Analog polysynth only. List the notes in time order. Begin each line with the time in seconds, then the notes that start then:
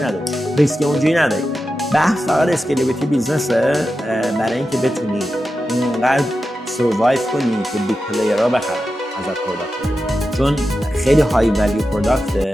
0.09 F#4
0.82 D#4
1.31 C#4
2.04 F#4
3.26 F#4
3.99 E4
4.72 D#4
5.21 D#4
5.94 F#4
7.16 F#4
7.89 A#4
8.62 C#5
9.84 D#4
11.06 D#4
11.80 C#4